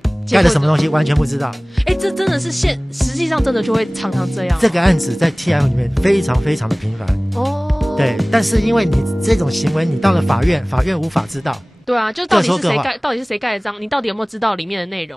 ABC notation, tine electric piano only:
X:1
M:4/4
L:1/8
Q:"Swing 16ths" 1/4=81
K:Cm
V:1 name="Tine electric piano"
z2 [A,_CE_GB] z2 [A,CEG_d] z2 | z [G,CD=EB]3 z [G,CDEB] z2 | [A,CEGB] z4 [A,CEGB]2 [G,_CEF=AB] | [G,=B,^DF^A]3 [G,B,DFA] z4 |]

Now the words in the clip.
盖了什么东西完全不知道。哎，这真的是现实际上真的就会常常这样哦这个案子在 TF 里面非常非常的频繁，哦，对，但是因为你这种行为，你到了法院，法院无法知道，对啊，就到底是谁盖，到底是谁盖的章，你到底有没有知道里面的内容？